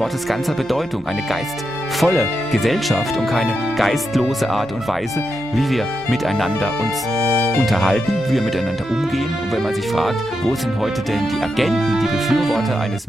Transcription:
<<
  \new Staff \with { instrumentName = "Violin" } { \time 2/4 \key f \major \tempo 4 = 121 a''4. r8 | \key d \minor g''8 f''8 a''8 g''8 | f''8 e''8 d''8 f''8 | a''8 a''8 g''8 d''8 |
e''4. r8 | g''8 f''8 a''8 g''8 | f''8 e''8 d''8 f''8 | \key f \major g''4 f''8 d''8 |
e''4. r8 | f'4 g'8 bes'8 | a'8 f'8 c'8 c'8 | a''4 g''4 |
f''2 | }
  \new Staff \with { instrumentName = "Violin" } { \time 2/4 \key f \major c''4. r8 | \key d \minor a'4 g'4 | f'4 f'4 | e'4 d'4 |
cis'4. r8 | d'4 g'4 | a'4 a'4 | \key f \major d''4 c''4 |
c''4. r8 | f'4 g'8 bes'8 | a'8 f'8 c'8 c'8 | f''16 a''16 d'''16 f'''16 cis''16 e''16 g''16 a''16 |
d''16 f''16 a''16 d'''16 a''16 f''16 d''16 f''16 | }
  \new Staff \with { instrumentName = "Viola" } { \time 2/4 \key f \major f4. r8 | \key d \minor d''4 a'4~ | a'4 f'4 | e'2 |
cis''4 cis''8 e''8 | r4 a'4 | a'2 | \key f \major bes'4 c''4 |
c''4. e'8 | f'4 g'8 bes'8 | a'8 f'8 c'8 c'8 | d'4 e'4 |
f'8 d'8 a8 r8 | }
  \new Staff \with { instrumentName = "Cello" } { \clef bass \time 2/4 \key f \major f'4. r8 | \key d \minor d4 cis4 | d2 | c4 bes,4 |
a,4 cis8 r8 | d4 cis4 | d2 | \key f \major bes,4 a,4 |
c4. r8 | f,4 g,8 bes,8 | a,8 f,8 c,8 c,8 | d,4 a,4 |
d4 a,4 | }
>>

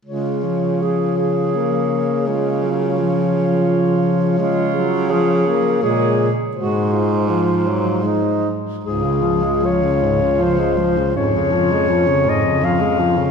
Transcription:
<<
  \new Staff \with { instrumentName = "Clarinet" } { \time 3/4 \key des \major \tempo 4 = 82 des''2. | des''2.~ | des''2 des''8 r8 | c''4 c''4 c''8 r8 |
aes'4 des''4 c''4 | des''4. ees''8 f''4 | }
  \new Staff \with { instrumentName = "Alto saxophone" } { \time 3/4 \key des \major f'4 aes'8 aes'4. | f'2. | f'4 aes'4 aes'8 r8 | ges'8 f'4. ees'8 r8 |
f'2. | des'2. | }
  \new Staff \with { instrumentName = "Tenor saxophone" } { \clef bass \time 3/4 \key des \major aes8 f4. bes4 | aes8 ges8 f2 | aes8 ges8 f8 bes8 aes8. r16 | aes4 f8 ges8 aes8 r8 |
aes,16 des16 f16 aes16 f16 des16 aes,16 des16 f16 aes16 f16 des16 | aes,16 des16 f16 aes16 f16 des16 aes,16 des16 f16 aes16 f16 des16 | }
  \new Staff \with { instrumentName = "Baritone saxophone" } { \clef bass \time 3/4 \key des \major des2.~ | des2. | des2 bes,8 r8 | aes,2~ aes,8 r8 |
des,2. | f,2. | }
>>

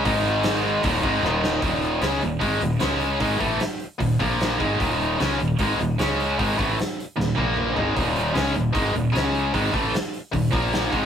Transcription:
<<
  \new Staff \with { instrumentName = "Distorted electric guitar" } { \clef bass \time 4/4 \key bes \dorian \tempo 4 = 152 <aes, ees aes>2 <ees, bes, ees>8 <aes, ees aes>8 <ees, bes, ees>4 | <ees, bes, ees>4 <des aes des'>8 <ees, bes,>8 <aes, ees aes>8 <ees, bes,>8 <des aes des'>4 | <aes, ees aes>8 <a, fes a>8 r4 <ees, bes,>8 <bes, f bes>4 <aes, ees aes>8 | <ees, bes, ees>4 <des aes des'>8 <ees, bes,>8 <aes, ees aes>8 <ees, bes,>8 <des aes des'>4 |
<aes, ees aes>8 <a, fes a>8 r4 <ees, bes,>8 <bes, f bes>4 <aes, ees aes>8 | <ees, bes, ees>4 <des aes des'>8 <ees, bes,>8 <aes, ees aes>8 <ees, bes,>8 <des aes des'>4 | <aes, ees aes>8 <a, fes a>8 r4 <ees, bes,>8 <bes, f bes>4 <aes, ees aes>8 | }
  \new Staff \with { instrumentName = "Distorted electric guitar" } { \clef bass \time 4/4 \key bes \dorian <aes, ees aes>2 <ees, bes, ees>8 <aes, ees aes>8 <ees, bes, ees>4 | <ees, bes, ees>4 <des aes des'>8 <ees, bes,>8 <aes, ees aes>8 <ees, bes,>8 <des aes des'>4 | <aes, ees aes>8 <a, fes a>8 r4 <ees, bes,>8 <bes, f bes>4 <aes, ees aes>8 | <ees, bes, ees>4 <des aes des'>8 <ees, bes,>8 <aes, ees aes>8 <ees, bes,>8 <des aes des'>4 |
<aes, ees aes>8 <a, fes a>8 r4 <ees, bes,>8 <bes, f bes>4 <aes, ees aes>8 | <ees, bes, ees>4 <des aes des'>8 <ees, bes,>8 <aes, ees aes>8 <ees, bes,>8 <des aes des'>4 | <aes, ees aes>8 <a, fes a>8 r4 <ees, bes,>8 <bes, f bes>4 <aes, ees aes>8 | }
  \new Staff \with { instrumentName = "Fretless electric bass" } { \clef bass \time 4/4 \key bes \dorian aes,,2 ees,,8 aes,,8 ees,,4 | ees,,4 des,8 ees,,8 aes,,8 ees,,8 des,4 | aes,,8 a,,8 r4 ees,,8 bes,,4 aes,,8 | ees,,4 des,8 ees,,8 aes,,8 ees,,8 des,4 |
aes,,8 a,,8 r4 ees,,8 bes,,4 aes,,8 | ees,,4 des,8 ees,,8 aes,,8 ees,,8 des,4 | aes,,8 a,,8 r4 ees,,8 bes,,4 aes,,8 | }
  \new DrumStaff \with { instrumentName = "Drums" } \drummode { \time 4/4 <hho bd>4 <hho sn>4 <hho bd>8 bd8 sn8 sn8 | <hho bd>8 hho8 <hho sn>8 hho8 <hho bd>8 hho8 <hho sn>8 hho8 | <hho bd>8 <hho bd>8 <hho sn>8 hho8 <hho bd>8 <hho bd>8 <hho sn>8 <hho bd>8 | <hho bd>8 hho8 <hho sn>8 hho8 <hho bd>8 hho8 <hho sn>8 hho8 |
<hho bd>8 <hho bd>8 <hho sn>8 hho8 sn8 tommh8 toml8 tomfh8 | <hho bd>8 hho8 <hho sn>8 hho8 <hho bd>8 hho8 <hho sn>8 hho8 | <hho bd>8 <hho bd>8 <hho sn>8 hho8 <hho bd>8 <hho bd>8 <hho sn>8 <hho bd>8 | }
>>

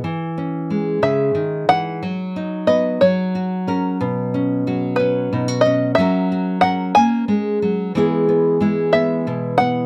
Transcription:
<<
  \new Staff \with { instrumentName = "Five-string banjo" } { \time 6/8 \key b \major \tempo 4. = 61 r4. e''4 fis''8~ | fis''4 dis''8 cis''4 r8 | r4. b'4 dis''8 | e''4 fis''8 gis''4 r8 |
r4. e''4 fis''8 | }
  \new Staff \with { instrumentName = "Nylon-string guitar" } { \time 6/8 \key b \major << { r8 cis'2~ cis'8 | r8 dis'8 b'8 r8 fis'8 ais'8 | r8 cis'8 fis'8 cis'8 dis'16 fis'16 cis'8 | <cis' fis' ais'>8 fis'8 ais'2 |
<gis b e' gis'>8 b8 e'8 b8 e'8 b8 | } \\ { e4 gis8 cis8 dis8 e8 | fis4 b8 fis4 cis'8 | b,4 fis4 b,4 | fis4 cis'8 ais8 gis8 fis8 |
e4 gis4 b,4 | } >> }
>>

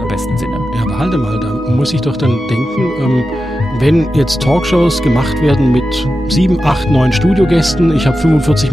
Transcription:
<<
  \new Staff \with { instrumentName = "Analog synth lead" } { \time 4/4 \key gis \minor \tempo 4 = 110 b''4. dis'''2 r8 | cis'''4 b''8 ais''8 gis''8 b''8 r4 | cis'''4 b''8 ais''8 gis''8 b''8 r4 | gis''4 fis''8 eis''8 dis''8 eis''4 dis''8 | }
  \new Staff \with { instrumentName = "Analog synth pad" } { \time 4/4 \key gis \minor << { b'1 | gis'1~ | gis'1~ | gis'1 | } \\ { <gis b dis'>1~ | <gis b dis'>1~ | <gis b dis'>1~ | <gis b dis'>1 | } >> }
  \new Staff \with { instrumentName = "Synth arpeggio sound" } { \clef bass \time 4/4 \key gis \minor gis,8 b,8 cis8 gis8 dis'8 dis'8 gis,8 b,8 | gis,8 b,8 cis8 gis8 dis'8 gis,8 gis,8 b,8 | cis8 gis8 dis'8 gis,8 gis,8 b,8 cis8 gis8 | dis'8 gis,8 gis,8 b,8 cis8 gis8 dis'8 gis,8 | }
  \new Staff \with { instrumentName = "Sub bass" } { \clef bass \time 4/4 \key gis \minor gis,,1 | gis,,1~ | gis,,1~ | gis,,1 | }
>>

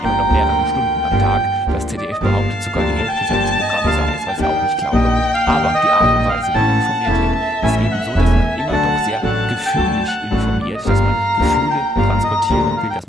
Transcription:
<<
  \new Staff \with { instrumentName = "Violin" } { \time 4/4 \key g \minor \tempo 4 = 111 bes''4 g''2~ g''8 r8 | a''1 | g''1 | fis''4 e''2. |
fis''4 a''2~ a''8 r8 | bes''2 bes''2 | }
  \new Staff \with { instrumentName = "Bandoneon" } { \time 4/4 \key g \minor g''2. r8 d''16 ees''16 | f''4. g''4 ees''8 f''8. g''16 | g''8. f''16 ees''8. f''8. ees''4 f''16 g''16 | a''4. a''8 aes''8 fis''8 aes''8. a''16 |
a''8. g''16 fis''8. g''8. fis''4 d''16 ees''16 | f''4. g''8 f''8 ees''8 r8 f''16 g''16 | }
  \new Staff \with { instrumentName = "Bandoneon" } { \time 4/4 \key g \minor <f' g' bes'>8 <f' g' bes'>4. <f' g' bes'>8 r8 <f' g' bes'>8 r8 | <f' g' bes'>8 r8 <f' g' bes'>8 r8 <f' g' bes'>8 r8 <f' g' bes'>8 r8 | <d' ees' g'>8 r8 <d' ees' g'>8 r8 <d' ees' g'>8 r8 <d' ees' g'>8 r8 | <cis' e' a'>8 r8 <cis' e' a'>8 r8 <cis' e' a'>8 r8 <cis' e' a'>8 r8 |
<d' fis' a'>8 r8 <d' fis' a'>8 r8 <d' fis' a'>8 r8 <d' fis' a'>8 r8 | <bes f' g'>8 r8 <bes f' g'>8 r8 <bes f' g'>8 r8 <bes f' g'>8 r8 | }
  \new Staff \with { instrumentName = "Grand piano" } { \time 4/4 \key g \minor <g,, g, f bes d' g'>8 <d, d f bes d' g'>4. <g,, g, f bes d' g'>8 r8 <d, d f bes d' g'>8 r8 | <g,, g, f bes d' g'>8 r8 <d, d f bes d' g'>8 r8 <g,, g, f bes d' g'>8 r8 <d, d f bes d' g'>8 r8 | <ees, ees bes d' g'>8 r8 <bes,, bes, ees bes d' g'>8 r8 <ees, ees bes d' g'>8 r8 <bes,, bes, ees bes d' g'>8 r8 | <a,, a, e a cis' a'>8 r8 <e,, e, e a cis' a'>8 r8 <a,, a, e a cis' a'>8 r8 <e,, e, e a cis' a'>8 r8 |
<d, d fis a d' a'>8 r8 <a,, a, fis a d' a'>8 r8 <d, d fis a d' a'>8 r8 <a,, a, fis a d' a'>8 r8 | <g,, g, f bes d' g'>8 r8 <d, d f bes d' g'>8 r8 <g,, g, f bes d' g'>8 r8 <d, d f bes d' g'>8 r8 | }
  \new Staff \with { instrumentName = "Upright bass" } { \clef bass \time 4/4 \key g \minor g,,8 d,4. g,,8 r8 d,8 r8 | g,,8 r8 d,8 r8 g,,8 r8 d,8 r8 | ees,8 r8 bes,,8 r8 ees,8 r8 bes,,8 r8 | a,,8 r8 e,,8 r8 a,,8 r8 e,,8 r8 |
d,8 r8 a,,8 r8 d,8 r8 a,,8 r8 | g,,8 r8 d,8 r8 g,,8 r8 d,8 r8 | }
>>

